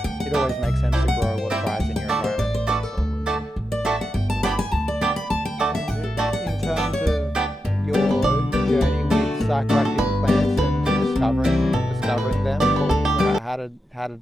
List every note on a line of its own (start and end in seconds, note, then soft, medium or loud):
0.04 0.49 D2 medium
0.04 0.20 G5 loud
0.20 0.33 F#5 loud
0.33 0.42 G3 medium
0.33 0.44 B3 medium
0.33 0.42 B3 medium
0.33 0.42 D4 medium
0.33 0.44 G4 medium
0.33 0.44 D5 loud
0.33 0.49 E5 medium
0.33 0.44 G5 loud
0.49 0.63 D#5 medium
0.63 1.08 C2 loud
0.63 1.08 E5 medium
0.92 1.00 G3 medium
0.92 1.02 C4 medium
0.92 1.00 C4 medium
0.92 1.02 E4 loud
0.92 1.00 E4 medium
0.92 1.02 C5 medium
0.92 1.03 G5 loud
1.08 1.21 F#5 loud
1.22 1.66 G2 medium
1.22 1.37 G5 loud
1.38 1.51 C5 medium
1.50 1.58 G3 medium
1.50 1.60 C4 medium
1.50 1.59 C4 medium
1.50 1.60 E4 medium
1.50 1.59 E4 medium
1.50 1.61 C5 loud
1.50 1.66 E5 medium
1.50 1.61 G5 loud
1.67 1.80 G5 loud
1.80 2.24 D2 loud
1.80 1.95 F#5 medium
1.96 2.09 G5 loud
2.08 2.19 A3 medium
2.08 2.17 A3 medium
2.08 2.13 D4 medium
2.08 2.19 F#4 medium
2.08 2.19 D5 medium
2.08 2.25 E5 medium
2.08 2.19 A5 medium
2.24 2.38 C5 medium
2.38 2.83 A1 medium
2.38 2.54 D5 medium
2.54 2.68 C5 medium
2.67 2.77 A3 loud
2.67 2.75 A3 medium
2.67 2.71 D4 medium
2.67 2.77 F#4 loud
2.67 2.83 B4 medium
2.67 2.77 D5 loud
2.67 2.77 A5 loud
2.83 3.55 A4 medium
2.97 3.42 D2 loud
3.26 3.36 A3 medium
3.26 3.34 A3 medium
3.26 3.30 D4 medium
3.26 3.36 F#4 medium
3.26 3.36 D5 medium
3.26 3.36 A5 loud
3.56 4.01 A1 medium
3.72 3.85 D5 loud
3.85 3.95 A3 medium
3.85 3.92 A3 medium
3.85 3.88 D4 medium
3.85 3.95 F#4 loud
3.85 3.95 D5 loud
3.85 4.00 E5 medium
3.85 3.95 A5 loud
4.01 4.14 F#5 medium
4.14 4.59 G1 loud
4.14 4.29 G5 medium
4.30 4.43 A5 loud
4.43 4.51 G3 medium
4.43 4.53 B3 medium
4.43 4.51 B3 medium
4.43 4.51 D4 medium
4.43 4.53 G4 medium
4.43 4.53 D5 medium
4.43 4.53 G5 medium
4.43 4.58 B5 loud
4.59 4.72 G#5 loud
4.72 5.17 D2 medium
4.72 4.87 A5 loud
4.88 5.01 D5 medium
5.01 5.09 G3 medium
5.01 5.11 B3 medium
5.01 5.09 B3 medium
5.01 5.09 D4 medium
5.01 5.11 G4 loud
5.01 5.12 D5 loud
5.01 5.16 G5 medium
5.01 5.12 G5 loud
5.16 5.30 B5 loud
5.30 5.75 D2 loud
5.30 5.45 A5 medium
5.45 5.59 G5 loud
5.59 5.69 A3 medium
5.59 5.67 A3 medium
5.59 5.63 D4 medium
5.59 5.70 F#4 medium
5.59 5.70 D5 medium
5.59 5.74 F#5 loud
5.59 5.70 A5 medium
5.75 5.88 E5 loud
5.88 6.33 A1 medium
5.88 6.04 F#5 loud
6.04 6.17 A4 medium
6.17 6.28 A3 medium
6.17 6.26 A3 medium
6.17 6.22 D4 medium
6.17 6.28 F#4 loud
6.17 6.33 D5 medium
6.17 6.28 D5 loud
6.17 6.28 A5 loud
6.33 6.47 F#5 loud
6.46 6.91 G1 loud
6.46 6.62 G5 loud
6.63 6.77 F#5 loud
6.76 6.84 G3 medium
6.76 6.86 B3 medium
6.76 6.84 B3 medium
6.76 6.84 D4 medium
6.76 6.86 G4 loud
6.76 6.86 D5 medium
6.76 6.92 E5 loud
6.76 6.86 G5 medium
6.93 7.06 C#5 loud
7.06 7.50 D2 medium
7.06 7.16 D5 loud
7.35 7.43 G3 medium
7.35 7.45 B3 loud
7.35 7.43 B3 medium
7.35 7.43 D4 medium
7.35 7.45 G4 loud
7.35 7.45 D5 loud
7.35 7.45 G5 loud
7.65 8.09 G1 medium
7.65 8.20 G2 medium
7.93 8.08 D3 medium
7.93 8.09 G3 loud
7.93 8.03 B3 medium
7.93 8.09 B3 medium
7.93 8.03 G4 medium
7.93 8.08 G4 loud
7.93 8.04 D5 medium
7.93 8.04 G5 medium
8.09 8.23 B3 medium
8.09 8.22 G4 medium
8.09 8.24 B4 medium
8.22 8.48 B1 medium
8.22 8.51 D3 loud
8.22 8.78 D5 loud
8.52 8.77 C2 medium
8.52 8.67 D3 medium
8.52 8.67 G3 medium
8.52 8.62 B3 medium
8.52 8.68 B3 medium
8.52 8.62 G4 medium
8.52 8.67 G4 medium
8.52 8.62 D5 medium
8.52 8.62 G5 loud
8.68 8.82 B3 medium
8.68 8.81 G4 medium
8.81 9.26 D2 loud
8.81 9.09 D3 medium
8.81 9.12 B4 loud
9.10 9.38 D3 medium
9.10 9.20 A3 medium
9.10 9.39 A3 loud
9.10 9.39 D4 loud
9.10 9.20 F#4 medium
9.10 9.39 F#4 loud
9.10 9.53 A4 medium
9.10 9.20 D5 medium
9.10 9.20 A5 medium
9.40 9.85 A1 medium
9.40 9.96 A2 medium
9.69 9.84 D3 medium
9.69 9.79 A3 medium
9.69 9.84 A3 medium
9.69 9.84 D4 loud
9.69 9.79 F#4 medium
9.69 9.84 F#4 medium
9.69 9.79 D5 loud
9.69 9.79 A5 loud
9.85 9.99 D4 soft
9.85 9.98 F#4 medium
9.85 9.99 A4 medium
9.98 10.43 G1 loud
9.98 10.54 G2 medium
9.98 10.57 B4 loud
10.27 10.43 D3 loud
10.27 10.43 G3 loud
10.27 10.37 B3 medium
10.27 10.43 B3 loud
10.27 10.37 G4 medium
10.27 10.42 G4 loud
10.27 10.37 D5 medium
10.27 10.37 G5 medium
10.43 10.57 B3 medium
10.43 10.56 G4 medium
10.57 11.01 D2 medium
10.57 10.85 D3 medium
10.57 10.88 B4 loud
10.85 11.01 D3 medium
10.85 11.01 G3 medium
10.85 10.95 B3 medium
10.85 11.01 B3 medium
10.85 10.95 G4 medium
10.85 11.01 G4 medium
10.85 11.29 G4 medium
10.85 10.96 D5 loud
10.85 10.96 G5 loud
11.02 11.16 B3 medium
11.02 11.15 G4 medium
11.15 11.60 C2 loud
11.15 11.71 C3 medium
11.44 11.72 E3 medium
11.44 11.73 G3 loud
11.44 11.54 C4 medium
11.44 11.73 C4 medium
11.44 11.54 E4 medium
11.44 11.73 E4 loud
11.44 11.54 C5 medium
11.44 11.54 G5 medium
11.73 12.18 G1 medium
11.73 12.01 B2 medium
11.73 12.15 A4 loud
12.02 12.31 A2 medium
12.02 12.12 C4 medium
12.02 12.12 E4 medium
12.02 12.12 C5 loud
12.02 12.12 G5 loud
12.18 12.60 B4 loud
12.31 12.76 G1 medium
12.31 12.88 G2 medium
12.60 12.89 D3 loud
12.60 12.89 G3 medium
12.60 12.70 B3 medium
12.60 12.89 B3 loud
12.60 12.71 G4 medium
12.60 12.89 G4 loud
12.60 12.75 D5 loud
12.60 12.71 D5 medium
12.60 12.71 G5 medium
12.76 12.89 B4 medium
12.89 13.34 D2 medium
12.89 13.17 D3 loud
12.89 13.06 A4 medium
13.05 13.36 G4 loud
13.18 13.38 D3 medium
13.18 13.38 G3 medium
13.18 13.29 B3 loud
13.18 13.38 B3 medium
13.18 13.29 G4 medium
13.18 13.38 G4 loud
13.18 13.29 D5 medium
13.18 13.29 G5 loud
13.35 13.38 A4 medium